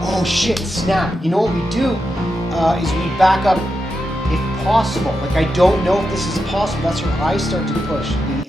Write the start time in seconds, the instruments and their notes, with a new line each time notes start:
0.05 fingered electric bass F1, distorted electric guitar F2 C3 F3, snare
0.41 fingered electric bass F1, distorted electric guitar F2 C3, snare
0.60 snare
0.76 fingered electric bass D1, distorted electric guitar D2 A2 D3, high tom
1.11 muted overdriven electric guitar stroke, muted distorted electric guitar stroke, muted fingered electric bass stroke, high tom
1.30 mid tom
1.47 fingered electric bass A#1, distorted electric guitar A#2 F3 A#3, mid tom
1.80 fingered electric bass C2, distorted electric guitar C3 G3 C4, mid tom
2.00 mid tom
2.16 fingered electric bass A#1, distorted electric guitar A#2 F3 A#3, mid tom
2.53 floor tom
2.69 floor tom
2.85 fingered electric bass C2, distorted electric guitar C3 G3 C4, overdriven electric guitar E4 G4 C5, lead electric guitar C5, kick, crash, tambourine
3.04 tambourine
3.21 fingered electric bass C2, crash
3.54 fingered electric bass C2, distorted electric guitar C3 G3 C4, lead electric guitar A#4, snare, tambourine, crash
3.90 fingered electric bass E1, distorted electric guitar C3 G3 C4, lead electric guitar C5, tambourine, crash
4.09 tambourine
4.25 fingered electric bass C2, distorted electric guitar C3 G3 C4, kick, crash
4.43 tambourine
4.59 fingered electric bass C2, tambourine, crash
4.76 tambourine
4.93 fingered electric bass C2, distorted electric guitar C3 G3 C4, lead electric guitar D5, snare, tambourine, crash
5.13 tambourine
5.30 fingered electric bass C2, distorted electric guitar C3 G3 C4, kick, tambourine, crash
5.48 tambourine
5.62 fingered electric bass D1, distorted electric guitar D2 A2 D3, lead electric guitar C5, kick, tambourine, crash
5.67 overdriven electric guitar A3 C4 F4
5.84 tambourine
6.00 fingered electric bass D1, crash
6.33 fingered electric bass D1, distorted electric guitar D2 A2 D3, lead electric guitar D5, snare, tambourine, crash
6.69 fingered electric bass D1, distorted electric guitar D2 A2 D3, tambourine, crash
6.89 tambourine
7.04 fingered electric bass D1, distorted electric guitar D2 A2 D3, lead electric guitar F5, kick, crash
7.23 tambourine
7.40 tambourine, crash
7.59 tambourine
7.72 fingered electric bass D1, distorted electric guitar D2 A2 D3, lead electric guitar E5, snare, tambourine, crash
7.94 tambourine
8.09 fingered electric bass C2, distorted electric guitar D2 A2 D3, kick, crash
8.29 tambourine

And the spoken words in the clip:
oh shit, snap. You know what we do uh, is we back up if possible. Like I don't know if this is possible. That's where I start to push the